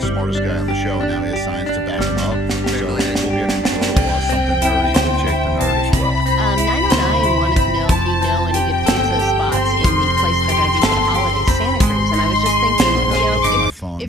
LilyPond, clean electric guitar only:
\new Staff \with { instrumentName = "Clean electric guitar" } { \time 6/8 \key c \major \tempo 4. = 61 g8 d'8 g'8 d'8 g'8 d'8 | g8 d'8 g'8 d'8 g'8 d'8 | r8 c'8 e'8 c''8 e'8 c'8 | c8 c'8 e'8 c''8 e'8 c'8 |
f8 c'8 g'8 a'8 g'8 c'8 | f8 c'8 g'8 a'8 g'8 c'8 | aes8 ees'8 aes'8 c''8 aes'8 ees'8 | }